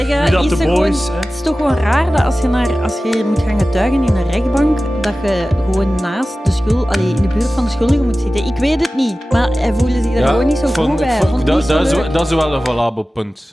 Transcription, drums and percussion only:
0.27 kick loud
0.27 closed hi-hat medium
0.52 closed hi-hat soft
0.76 closed hi-hat medium
0.98 closed hi-hat soft
1.23 finger snap loud
1.23 closed hi-hat medium
1.47 closed hi-hat soft
1.70 kick medium
1.93 closed hi-hat medium
2.18 kick medium
2.18 closed hi-hat medium
2.42 closed hi-hat soft
2.65 closed hi-hat medium
2.89 closed hi-hat soft
3.13 finger snap loud
3.13 closed hi-hat medium
3.36 kick medium
3.36 closed hi-hat soft
3.60 kick medium
3.60 closed hi-hat medium
4.08 kick loud
4.08 closed hi-hat medium
4.33 closed hi-hat medium
4.57 closed hi-hat medium
4.79 closed hi-hat soft
5.04 finger snap loud
5.04 closed hi-hat medium
5.28 closed hi-hat soft
5.51 kick medium
5.73 closed hi-hat medium
5.99 closed hi-hat medium
6.23 closed hi-hat soft
6.46 kick medium
6.46 closed hi-hat soft
6.70 kick medium
6.70 closed hi-hat medium
6.94 finger snap loud
6.94 closed hi-hat medium
7.17 kick medium
7.17 closed hi-hat soft
7.41 open hi-hat medium
7.89 kick loud
7.89 closed hi-hat medium
8.14 closed hi-hat medium
8.38 closed hi-hat medium
8.60 closed hi-hat soft
8.85 finger snap loud
8.85 closed hi-hat medium
9.09 closed hi-hat soft
9.32 kick medium
9.55 closed hi-hat medium
9.79 kick medium
9.79 closed hi-hat medium
10.04 closed hi-hat soft
10.27 closed hi-hat soft
10.51 closed hi-hat medium
10.75 finger snap loud
10.75 closed hi-hat medium
10.98 closed hi-hat soft
11.22 kick loud
11.22 closed hi-hat medium
11.70 closed hi-hat medium
11.95 closed hi-hat soft
12.19 closed hi-hat medium
12.41 closed hi-hat soft
12.66 finger snap loud
12.66 closed hi-hat medium

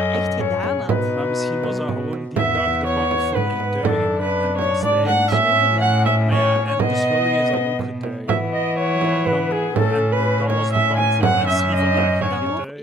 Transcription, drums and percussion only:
0.15 frame drum medium
0.39 frame drum medium
0.63 frame drum soft
0.89 frame drum medium
1.64 frame drum soft
1.89 frame drum soft
2.13 frame drum soft
2.36 frame drum medium
3.11 frame drum medium
3.36 frame drum medium
3.60 frame drum soft
3.85 frame drum medium
4.59 frame drum medium
4.83 frame drum medium
5.07 frame drum soft
5.32 frame drum medium
6.06 frame drum medium
6.32 frame drum medium
6.56 frame drum soft
6.80 frame drum medium
7.54 frame drum medium
7.79 frame drum medium
8.03 frame drum soft
8.29 frame drum medium
9.01 frame drum medium
9.26 frame drum soft
9.51 frame drum soft
9.76 frame drum medium
10.50 frame drum medium
10.75 frame drum medium
10.99 frame drum medium
11.23 frame drum medium
11.97 frame drum medium
12.21 frame drum soft
12.47 frame drum soft

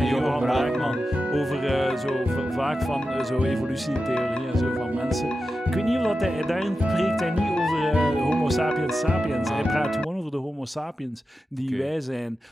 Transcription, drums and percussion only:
0.19 bodhran soft
0.55 bodhran medium
0.66 bodhran soft
0.75 bodhran medium
0.93 bodhran soft
1.12 bodhran medium
1.34 bodhran soft
1.51 bodhran soft
1.69 bodhran medium
1.80 bodhran soft
1.90 bodhran medium
2.08 bodhran medium
2.26 bodhran medium
2.46 bodhran soft
2.82 bodhran medium
2.92 bodhran soft
3.02 bodhran medium
3.20 bodhran medium
3.39 bodhran medium
3.59 bodhran soft
3.96 bodhran medium
4.17 bodhran medium
4.37 bodhran medium
4.55 bodhran medium
4.76 bodhran soft
5.11 bodhran medium
5.22 bodhran soft
5.31 bodhran medium
5.48 bodhran medium
5.66 bodhran medium
5.88 bodhran soft
6.05 bodhran medium
6.23 bodhran medium
6.33 bodhran soft
6.43 bodhran medium
6.62 bodhran medium
6.80 bodhran medium
7.01 bodhran soft
7.19 bodhran medium
7.38 bodhran medium
7.57 bodhran medium
7.93 bodhran medium
8.13 bodhran soft
8.32 bodhran medium
8.50 bodhran medium
8.71 bodhran medium
8.89 bodhran medium
9.08 bodhran medium
9.28 bodhran soft
9.47 bodhran medium
9.65 bodhran medium
9.85 bodhran medium

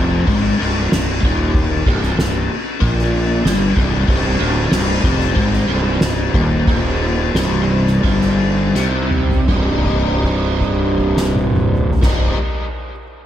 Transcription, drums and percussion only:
0.28 kick loud
0.28 ride loud
0.60 ride medium
0.92 snare loud
0.92 ride loud
1.23 kick loud
1.23 ride medium
1.55 kick loud
1.55 ride medium
1.86 kick loud
1.86 ride medium
2.03 snare soft
2.19 snare loud
2.19 ride loud
2.50 ride medium
2.82 kick loud
2.82 ride loud
2.99 snare soft
3.14 ride medium
3.45 snare loud
3.45 ride medium
3.77 kick loud
3.77 ride medium
4.08 kick loud
4.08 ride loud
4.40 ride medium
4.71 snare loud
4.71 ride loud
5.04 kick loud
5.04 snare soft
5.04 ride medium
5.20 snare soft
5.36 kick loud
5.36 ride loud
5.53 snare soft
5.69 ride medium
6.01 snare loud
6.01 ride loud
6.34 kick loud
6.34 ride medium
6.68 kick loud
6.68 ride loud
7.01 ride medium
7.35 snare loud
7.35 ride loud
7.69 ride medium
7.87 snare soft
8.03 kick loud
8.03 ride medium
8.21 snare soft
8.39 ride medium
8.75 snare medium
9.11 mid tom medium
9.29 floor tom loud
9.48 kick loud
9.48 crash medium
9.85 kick medium
9.85 crash soft
10.05 crash soft
10.23 kick medium
10.23 crash soft
10.43 crash soft
10.61 kick medium
10.61 crash medium
10.79 crash medium
10.98 kick medium
10.98 crash medium
11.17 snare medium
11.36 high tom loud
11.54 mid tom medium
11.73 mid tom loud
11.91 floor tom loud
12.02 kick loud
12.02 snare loud
12.02 crash loud

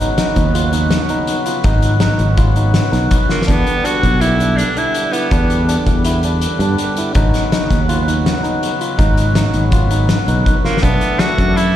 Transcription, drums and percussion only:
0.18 snare loud
0.18 closed hi-hat medium
0.36 kick medium
0.36 closed hi-hat medium
0.55 closed hi-hat medium
0.73 closed hi-hat medium
0.91 snare loud
0.91 closed hi-hat medium
1.09 closed hi-hat soft
1.27 closed hi-hat medium
1.46 closed hi-hat medium
1.64 kick loud
1.64 closed hi-hat medium
1.82 closed hi-hat medium
2.00 snare loud
2.00 closed hi-hat medium
2.19 closed hi-hat soft
2.37 kick medium
2.37 closed hi-hat medium
2.56 closed hi-hat soft
2.74 snare loud
2.74 closed hi-hat medium
2.93 snare soft
2.93 closed hi-hat soft
3.11 kick medium
3.11 closed hi-hat medium
3.29 snare medium
3.42 snare medium
3.48 kick medium
3.48 closed hi-hat medium
3.67 closed hi-hat medium
3.85 closed hi-hat medium
4.03 kick medium
4.03 closed hi-hat soft
4.21 closed hi-hat medium
4.40 closed hi-hat medium
4.58 closed hi-hat medium
4.76 closed hi-hat soft
4.94 closed hi-hat medium
5.13 closed hi-hat medium
5.31 kick medium
5.31 closed hi-hat medium
5.50 closed hi-hat soft
5.69 closed hi-hat medium
5.86 kick medium
5.86 closed hi-hat medium
6.05 closed hi-hat medium
6.23 closed hi-hat medium
6.41 closed hi-hat medium
6.60 closed hi-hat soft
6.78 closed hi-hat medium
6.97 closed hi-hat medium
7.15 kick medium
7.15 closed hi-hat medium
7.34 snare soft
7.34 closed hi-hat medium
7.52 snare medium
7.52 closed hi-hat medium
7.70 kick medium
7.70 snare soft
7.70 closed hi-hat soft
7.89 closed hi-hat medium
8.08 closed hi-hat medium
8.26 snare loud
8.26 closed hi-hat medium
8.44 closed hi-hat soft
8.63 closed hi-hat medium
8.81 closed hi-hat medium
8.99 kick medium
8.99 closed hi-hat medium
9.17 closed hi-hat medium
9.35 snare medium
9.35 closed hi-hat medium
9.54 closed hi-hat soft
9.72 kick medium
9.72 closed hi-hat medium
9.91 closed hi-hat medium
10.09 snare loud
10.09 closed hi-hat medium
10.28 closed hi-hat medium
10.46 kick medium
10.46 closed hi-hat medium
10.65 snare soft
10.77 snare medium
10.83 kick medium
10.83 closed hi-hat medium
11.01 closed hi-hat medium
11.19 snare medium
11.19 closed hi-hat medium
11.38 kick medium
11.38 closed hi-hat medium
11.57 closed hi-hat medium

